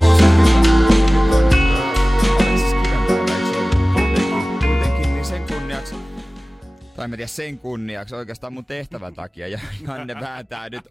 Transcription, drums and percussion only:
0.00 shaker soft
0.19 snare soft
0.19 ride medium
0.44 snare soft
0.44 shaker medium
0.63 ride loud
0.63 shaker medium
0.87 snare loud
0.87 shaker soft
1.08 ride medium
1.32 shaker medium
1.50 kick medium
1.50 ride medium
1.50 shaker medium
1.75 shaker soft
1.94 ride medium
1.94 triangle medium
2.19 snare soft
2.19 triangle medium
2.19 shaker medium
2.38 snare loud
2.38 ride medium
2.38 shaker medium
2.64 shaker soft
2.84 ride medium
3.08 shaker medium
3.27 ride loud
3.27 shaker medium
3.53 ride soft
3.53 shaker soft
3.72 kick medium
3.72 ride medium
3.97 shaker medium
4.15 snare loud
4.15 ride medium
4.15 shaker medium
4.40 shaker soft
4.61 kick loud
4.61 ride medium
4.83 kick loud
4.83 shaker medium
5.03 kick loud
5.03 ride medium
5.03 shaker medium
5.28 ride soft
5.28 shaker soft
5.47 snare loud
5.47 ride medium
5.47 triangle medium
5.72 snare loud
5.72 ride medium
5.72 triangle medium
5.72 shaker medium
5.92 snare loud
5.92 ride medium
5.92 shaker medium
6.17 snare loud
6.17 ride medium
6.17 shaker soft
6.36 snare medium
6.36 ride medium
6.62 kick loud
6.62 shaker medium
6.81 kick loud
6.81 open hi-hat medium
6.81 shaker medium
7.07 shaker soft
7.25 snare soft
7.25 ride medium
7.49 snare soft
7.49 shaker medium
7.69 ride medium
7.69 shaker medium
7.94 snare loud
7.94 shaker soft
8.14 ride medium
8.38 shaker medium

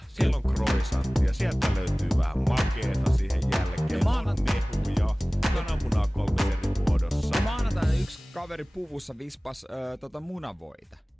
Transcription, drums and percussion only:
0.21 kick loud
0.21 closed hi-hat loud
0.33 closed hi-hat soft
0.56 closed hi-hat soft
0.68 kick loud
0.68 clap loud
0.68 closed hi-hat medium
0.80 closed hi-hat soft
0.92 closed hi-hat medium
1.04 closed hi-hat soft
1.16 kick loud
1.16 closed hi-hat medium
1.28 closed hi-hat soft
1.40 closed hi-hat medium
1.52 closed hi-hat soft
1.63 kick loud
1.63 clap loud
1.63 closed hi-hat medium
1.75 closed hi-hat soft
1.87 closed hi-hat medium
1.99 closed hi-hat soft
2.11 kick loud
2.11 closed hi-hat medium
2.23 closed hi-hat soft
2.47 kick medium
2.47 closed hi-hat soft
2.59 kick loud
2.59 clap loud
2.59 closed hi-hat medium
2.71 closed hi-hat soft
2.82 closed hi-hat medium
2.94 closed hi-hat soft
3.06 kick loud
3.06 closed hi-hat medium
3.18 closed hi-hat soft
3.30 closed hi-hat medium
3.42 closed hi-hat soft
3.54 kick loud
3.54 clap loud
3.54 closed hi-hat medium
3.66 closed hi-hat soft
3.78 closed hi-hat medium
3.90 closed hi-hat soft
4.01 kick loud
4.01 closed hi-hat medium
4.13 closed hi-hat soft
4.37 closed hi-hat soft
4.49 kick loud
4.49 clap loud
4.49 closed hi-hat medium
4.61 closed hi-hat soft
4.73 closed hi-hat medium
4.85 closed hi-hat soft
4.97 kick loud
4.97 closed hi-hat medium
5.09 closed hi-hat soft
5.21 closed hi-hat medium
5.33 closed hi-hat soft
5.44 kick loud
5.44 clap loud
5.44 closed hi-hat medium
5.56 closed hi-hat soft
5.68 closed hi-hat medium
5.80 closed hi-hat soft
5.92 kick loud
5.92 closed hi-hat medium
6.04 closed hi-hat soft
6.28 kick medium
6.28 closed hi-hat soft
6.40 kick loud
6.40 clap loud
6.40 closed hi-hat medium
6.52 closed hi-hat soft
6.63 closed hi-hat medium
6.75 closed hi-hat soft
6.87 kick loud
6.87 closed hi-hat medium
6.99 closed hi-hat soft
7.11 closed hi-hat medium
7.23 closed hi-hat soft
7.35 kick loud
7.35 clap loud
7.35 closed hi-hat medium
7.47 closed hi-hat soft
7.59 closed hi-hat medium
7.71 closed hi-hat soft
7.82 kick loud
7.82 crash medium

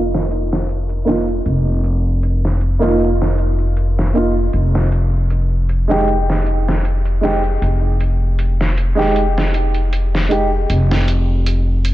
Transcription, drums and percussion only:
0.14 snare soft
0.31 closed hi-hat medium
0.53 snare soft
0.69 closed hi-hat medium
0.89 closed hi-hat soft
1.07 snare soft
1.07 closed hi-hat medium
1.28 closed hi-hat soft
1.46 closed hi-hat medium
1.84 closed hi-hat medium
2.23 closed hi-hat medium
2.45 snare soft
2.61 closed hi-hat medium
2.83 snare soft
3.00 closed hi-hat medium
3.22 snare soft
3.38 closed hi-hat medium
3.59 closed hi-hat soft
3.77 closed hi-hat medium
3.99 snare soft
4.15 closed hi-hat medium
4.53 closed hi-hat medium
4.75 snare soft
4.92 closed hi-hat medium
5.30 closed hi-hat medium
5.69 closed hi-hat medium
5.91 snare soft
6.08 closed hi-hat medium
6.30 snare soft
6.46 closed hi-hat medium
6.68 snare soft
6.85 closed hi-hat medium
7.05 closed hi-hat soft
7.23 snare soft
7.23 closed hi-hat medium
7.44 closed hi-hat soft
7.62 closed hi-hat medium
8.00 closed hi-hat medium
8.39 closed hi-hat medium
8.61 snare soft
8.78 closed hi-hat medium
8.99 snare soft
9.16 closed hi-hat medium
9.38 snare soft
9.54 closed hi-hat medium
9.74 closed hi-hat soft
9.93 closed hi-hat medium
10.15 snare soft
10.31 closed hi-hat medium
10.70 closed hi-hat medium
10.91 snare soft
11.08 closed hi-hat medium
11.46 closed hi-hat medium
11.85 closed hi-hat medium

